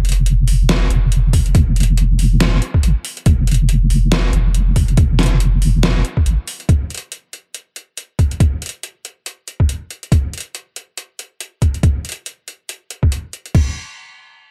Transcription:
Already playing: F1
0.05 closed hi-hat
0.09 closed hi-hat
0.12 closed hi-hat
0.26 closed hi-hat
0.47 F1, open hi-hat
0.69 snare, closed hi-hat
0.90 F1, closed hi-hat
1.12 closed hi-hat
1.33 kick, open hi-hat
1.46 closed hi-hat
1.55 F1, kick, closed hi-hat
1.76 closed hi-hat
1.80 closed hi-hat
1.83 closed hi-hat
1.97 closed hi-hat
2.19 F1, open hi-hat
2.40 snare, closed hi-hat
2.62 closed hi-hat
2.74 kick
2.83 G#1, closed hi-hat
3.05 open hi-hat
3.17 closed hi-hat
3.26 F1, kick, closed hi-hat
3.47 closed hi-hat
3.51 closed hi-hat
3.54 closed hi-hat
3.69 closed hi-hat
3.90 F1, open hi-hat
4.12 snare, closed hi-hat
4.33 F1, closed hi-hat
4.55 closed hi-hat
4.76 kick, open hi-hat
4.88 closed hi-hat
4.97 F1, kick, closed hi-hat
5.19 snare, closed hi-hat
5.23 closed hi-hat
5.26 closed hi-hat
5.40 closed hi-hat
5.62 F1, open hi-hat
5.83 snare, closed hi-hat
6.05 closed hi-hat
6.17 kick
6.26 G#1, closed hi-hat
6.47 open hi-hat
6.60 closed hi-hat
6.69 kick, closed hi-hat
6.90 closed hi-hat
6.95 closed hi-hat
6.98 closed hi-hat
7.12 closed hi-hat
7.33 closed hi-hat
7.54 closed hi-hat
7.76 closed hi-hat
7.97 closed hi-hat
8.19 kick, closed hi-hat
8.31 closed hi-hat
8.40 kick, closed hi-hat
8.62 closed hi-hat
8.66 closed hi-hat
8.69 closed hi-hat
8.83 closed hi-hat
9.05 closed hi-hat
9.26 closed hi-hat
9.48 closed hi-hat
9.60 kick
9.69 closed hi-hat
9.91 closed hi-hat
10.03 closed hi-hat
10.12 kick, closed hi-hat
10.33 closed hi-hat
10.38 closed hi-hat
10.40 closed hi-hat
10.55 closed hi-hat
10.76 closed hi-hat
10.98 closed hi-hat
11.19 closed hi-hat
11.40 closed hi-hat
11.62 kick, closed hi-hat
11.74 closed hi-hat
11.83 kick, closed hi-hat
12.05 closed hi-hat
12.09 closed hi-hat
12.12 closed hi-hat
12.26 closed hi-hat
12.48 closed hi-hat
12.69 closed hi-hat
12.90 closed hi-hat
13.03 kick
13.12 closed hi-hat
13.33 closed hi-hat
13.46 closed hi-hat
13.55 kick, crash

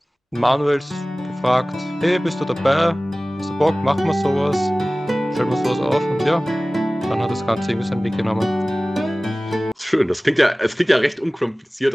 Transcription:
0.35 D3
0.90 F#3
1.18 D4
1.46 D3
1.74 E4
2.01 F#3
2.28 D4
2.56 G2
3.12 G3
3.39 D4
3.67 G2
3.98 G4
4.23 G3
4.35 F#4
4.52 D4 F#4
4.80 D3 E4
5.07 A3 B4
5.35 F#3 A4
5.51 F#4
5.64 G4
5.91 D3 A4
6.19 D4 F#4
6.46 F#3 E4
6.74 A3 E4
7.01 G2 G4
7.29 B3
7.56 G3
7.74 F#4
8.12 G2
8.40 D4 F#4
8.68 G3
8.96 B3 E4
9.23 A2 E4
9.51 A3 A4

